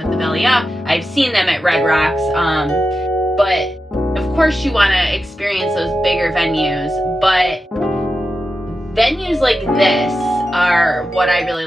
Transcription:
X:1
M:4/4
L:1/16
Q:"Swing" 1/4=63
K:Gblyd
V:1 name="Vibraphone"
z6 [Ad_fa]4 [GBdg]4 z2 | z6 [^G^c^d^g]4 [^Fcd^f]4 z2 | z6 e d =d ^f a =f ^f B ^c f |]
V:2 name="Grand piano"
[A,B,D_FG]16 | [^G,=B,^C^D^F]16 | [A,CEF=G]8 [B,^C=D^FA]8 |]
V:3 name="Upright bass" clef=bass
G,,8 D,,8 | =B,,,4- (3B,,,2 ^D,,2 ^F,,2 ^F,,,6 z2 | F,,,8 B,,,8 |]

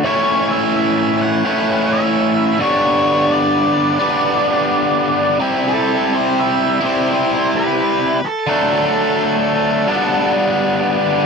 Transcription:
X:1
M:4/4
L:1/8
Q:"Swing" 1/4=85
K:Glyd
V:1 name="Lead electric guitar"
c e e f2 e2 c- | c d6 z | A =c e c c B2 A- | A4- A z3 |]
V:2 name="Overdriven electric guitar" clef=bass
[A,,E,A,CE]4 [A,,E,A,CE]3 [G,,D,G,B,D]- | [G,,D,G,B,D]3 [G,,D,G,B,D]4 [=C,G,=CE]- | [=C,G,=CE]3 [C,G,CE]4 z | [D,F,A,D]4 [G,,D,G,B,D]4 |]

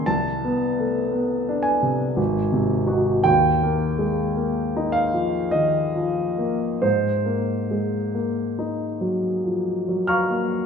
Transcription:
X:1
M:3/4
L:1/8
Q:1/4=52
K:Abmix
V:1 name="Grand piano"
=a3 _a3 | [K:Ab] g3 f e2 | c4 z [fbd'f'] |]
V:2 name="Grand piano" clef=bass
(3C,, _C =A, (3C =D =C, (3_A,,, C, [EG] | [K:Ab] (3E,, B, A, (3B, E F, (3E, F, B, | (3A,, B, A, (3B, E _G, (3F, G, B, |]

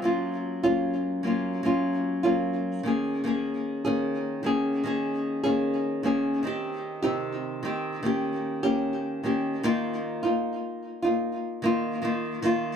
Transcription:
X:1
M:4/4
L:1/16
Q:1/4=75
K:Ebmix
V:1 name="Nylon-string guitar"
[_G,B,DF]3 [G,B,DF]3 [G,B,DF]2 [G,B,DF]3 [G,B,DF]3 [E,B,DA]2 | [E,B,DA]3 [E,B,DA]3 [E,B,DA]2 [E,B,DA]3 [E,B,DA]3 [E,B,DA]2 | [E,CEG]3 [C,E,CEG]3 [E,CEG]2 [E,B,DG]3 [E,B,DG]3 [E,B,DG]2 | [E,B,EF]3 [B,EF]4 [B,EF]3 [E,B,EF]2 [E,B,EF]2 [E,B,EF]2 |]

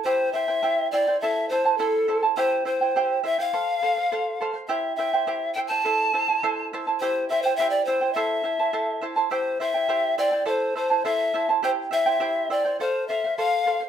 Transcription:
X:1
M:2/4
L:1/16
Q:1/4=104
K:C
V:1 name="Pan flute"
c2 e4 d2 | e2 c2 A3 z | c2 c4 e f- | f6 z2 |
e2 e4 g a- | a6 z2 | c2 e c e d c2 | e6 z2 |
c2 e4 d2 | c2 c2 e3 z | c2 e4 d2 | c2 e2 f3 z |]
V:2 name="Charango"
[EGceg]2 [Eceg] [Ecg] [EGceg]2 [Eceg] [Ecg] | [EAcea]2 [Ecea] [Eca] [EAcea]2 [Ecea] [Eca] | [EGceg]2 [Eceg] [Ecg] [EGceg]2 [Eceg] [Ecg] | [Acf]2 [Acf] [cf] [Acf]2 [Acf] [cf] |
[EGceg]2 [Eceg] [Ecg] [EGceg]2 [Eceg] [Ecg] | [EAcea]2 [Ecea] [Eca] [EAcea]2 [Ecea] [Eca] | [EGceg]2 [Eceg] [Ecg] [EGceg]2 [Eceg] [Ecg] | [EAcea]2 [Ecea] [Eca] [EAcea]2 [Ecea] [Eca] |
[EGceg]2 [Eceg] [Ecg] [EGceg]2 [Eceg] [Ecg] | [EAcea]2 [Ecea] [Eca] [EAcea]2 [Ecea] [Eca] | [EGceg]2 [Eceg] [Ecg] [EGceg]2 [Eceg] [Ecg] | [Acf]2 [Acf] [cf] [Acf]2 [Acf] [cf] |]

